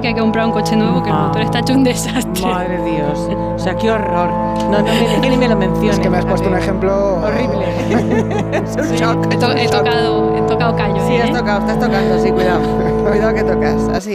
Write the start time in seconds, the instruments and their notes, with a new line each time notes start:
Already playing: synth drone A1 A2, singing bowl A4
0.03 bass clarinet E3
2.41 bass clarinet F3
3.58 bass clarinet F3
4.76 bass clarinet E3
7.10 bass clarinet F3
8.85 bass clarinet E3
9.45 bass clarinet D3
10.59 bass clarinet E3
11.73 bass clarinet D3